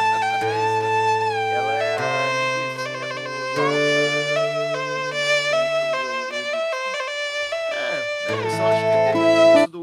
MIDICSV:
0, 0, Header, 1, 5, 480
1, 0, Start_track
1, 0, Tempo, 784314
1, 263, Time_signature, 4, 2, 24, 8
1, 4101, Tempo, 802139
1, 5061, Tempo, 829876
1, 5847, End_track
2, 0, Start_track
2, 0, Title_t, "Dizi"
2, 0, Program_c, 0, 73
2, 5493, Note_on_c, 0, 79, 43
2, 5527, Note_on_c, 0, 76, 73
2, 5536, Note_off_c, 0, 79, 0
2, 5847, Note_off_c, 0, 76, 0
2, 5847, End_track
3, 0, Start_track
3, 0, Title_t, "Erhu"
3, 0, Program_c, 1, 110
3, 0, Note_on_c, 1, 81, 87
3, 132, Note_on_c, 1, 79, 71
3, 141, Note_off_c, 1, 81, 0
3, 259, Note_on_c, 1, 81, 79
3, 269, Note_off_c, 1, 79, 0
3, 497, Note_off_c, 1, 81, 0
3, 501, Note_on_c, 1, 81, 80
3, 741, Note_on_c, 1, 79, 71
3, 750, Note_off_c, 1, 81, 0
3, 1103, Note_on_c, 1, 76, 70
3, 1112, Note_off_c, 1, 79, 0
3, 1212, Note_off_c, 1, 76, 0
3, 1215, Note_on_c, 1, 72, 91
3, 1676, Note_off_c, 1, 72, 0
3, 1698, Note_on_c, 1, 72, 66
3, 1747, Note_on_c, 1, 74, 60
3, 1756, Note_off_c, 1, 72, 0
3, 1800, Note_on_c, 1, 72, 63
3, 1809, Note_off_c, 1, 74, 0
3, 1851, Note_on_c, 1, 74, 66
3, 1860, Note_off_c, 1, 72, 0
3, 1899, Note_on_c, 1, 72, 62
3, 1909, Note_off_c, 1, 74, 0
3, 1938, Note_on_c, 1, 74, 51
3, 1947, Note_off_c, 1, 72, 0
3, 1992, Note_on_c, 1, 72, 71
3, 2001, Note_off_c, 1, 74, 0
3, 2187, Note_on_c, 1, 74, 86
3, 2196, Note_off_c, 1, 72, 0
3, 2666, Note_on_c, 1, 76, 70
3, 2675, Note_off_c, 1, 74, 0
3, 2898, Note_on_c, 1, 72, 70
3, 2907, Note_off_c, 1, 76, 0
3, 3134, Note_off_c, 1, 72, 0
3, 3138, Note_on_c, 1, 74, 88
3, 3380, Note_on_c, 1, 76, 82
3, 3390, Note_off_c, 1, 74, 0
3, 3628, Note_on_c, 1, 72, 75
3, 3638, Note_off_c, 1, 76, 0
3, 3864, Note_off_c, 1, 72, 0
3, 3867, Note_on_c, 1, 74, 66
3, 3995, Note_on_c, 1, 76, 68
3, 4004, Note_off_c, 1, 74, 0
3, 4113, Note_on_c, 1, 72, 79
3, 4122, Note_off_c, 1, 76, 0
3, 4242, Note_on_c, 1, 74, 68
3, 4250, Note_off_c, 1, 72, 0
3, 4279, Note_on_c, 1, 72, 59
3, 4288, Note_off_c, 1, 74, 0
3, 4325, Note_on_c, 1, 74, 71
3, 4334, Note_off_c, 1, 72, 0
3, 4592, Note_on_c, 1, 76, 62
3, 4601, Note_off_c, 1, 74, 0
3, 4709, Note_on_c, 1, 74, 62
3, 4718, Note_off_c, 1, 76, 0
3, 5077, Note_on_c, 1, 69, 65
3, 5086, Note_off_c, 1, 74, 0
3, 5538, Note_off_c, 1, 69, 0
3, 5542, Note_on_c, 1, 76, 86
3, 5789, Note_on_c, 1, 74, 67
3, 5797, Note_off_c, 1, 76, 0
3, 5847, Note_off_c, 1, 74, 0
3, 5847, End_track
4, 0, Start_track
4, 0, Title_t, "Hammered dulcimer"
4, 0, Program_c, 2, 15
4, 5546, Note_on_c, 2, 64, 68
4, 5776, Note_on_c, 2, 62, 53
4, 5847, Note_off_c, 2, 62, 0
4, 5847, Note_off_c, 2, 64, 0
4, 5847, End_track
5, 0, Start_track
5, 0, Title_t, "Guzheng"
5, 0, Program_c, 3, 107
5, 0, Note_on_c, 3, 45, 41
5, 244, Note_off_c, 3, 45, 0
5, 251, Note_on_c, 3, 45, 50
5, 1211, Note_on_c, 3, 48, 47
5, 1222, Note_off_c, 3, 45, 0
5, 2179, Note_on_c, 3, 50, 51
5, 2180, Note_off_c, 3, 48, 0
5, 3613, Note_off_c, 3, 50, 0
5, 5049, Note_on_c, 3, 45, 47
5, 5184, Note_on_c, 3, 52, 38
5, 5298, Note_on_c, 3, 57, 38
5, 5419, Note_on_c, 3, 60, 30
5, 5550, Note_on_c, 3, 64, 36
5, 5847, Note_off_c, 3, 45, 0
5, 5847, Note_off_c, 3, 52, 0
5, 5847, Note_off_c, 3, 57, 0
5, 5847, Note_off_c, 3, 60, 0
5, 5847, Note_off_c, 3, 64, 0
5, 5847, End_track
0, 0, End_of_file